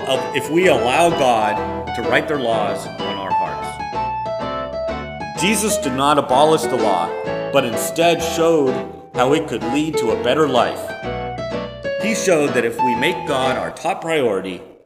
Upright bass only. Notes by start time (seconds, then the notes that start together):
Already playing: A1
0.62 E1
1.56 E1
2.50 A1
3.45 D2
3.92 B1
4.40 C2
4.88 D2
5.35 D#2
6.29 A2
7.24 A1
8.19 E2
9.14 C#2
10.08 F#2
11.02 B1
11.98 F#1
12.94 E2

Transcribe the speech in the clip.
if we allow God to write their laws on our hearts. Jesus did not abolish the law, but instead showed how it could lead to a better life. He showed that if we make God our top priority,